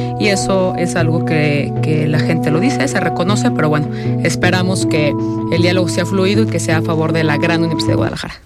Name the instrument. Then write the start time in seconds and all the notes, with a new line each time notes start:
handpan
Already playing: B2 B3
0.22 F#4
0.41 B3
0.60 F#4
0.80 B3
0.99 B2
1.18 F#4
1.56 A3
1.76 B2
2.14 B2 B3
2.52 F#4
2.71 B3
2.91 F#4
3.10 B3
3.29 B2
3.49 F#4
3.85 A3
4.05 B2
4.42 A2 A3
4.81 E4
5.00 A3
5.19 E4
5.38 A3
5.57 A2
5.76 E4
6.14 A3
6.34 A2
6.72 A2 A3
7.09 E4
7.28 A3
7.48 E4
7.67 A3
7.87 A2